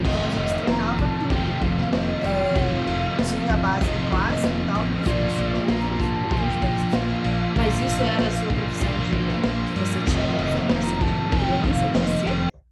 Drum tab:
CC |x-x-x-x-x-x-x-x-|x-x-x-x-x-x-x-x-|x-x-x-x-x-x-x-x-|x-x-x-x-x-x-x-x-|
SD |----o------oo---|----o------oo---|---oo-------o---|---oo------oo---|
BD |o-----o-o-o-----|o-----o-o-o-----|o-----o-o-o-----|o-----o-o-o-----|

CC |x-x-x-x-x-x-x-x-|
SD |---oo-------o---|
BD |o-----o-o-o-----|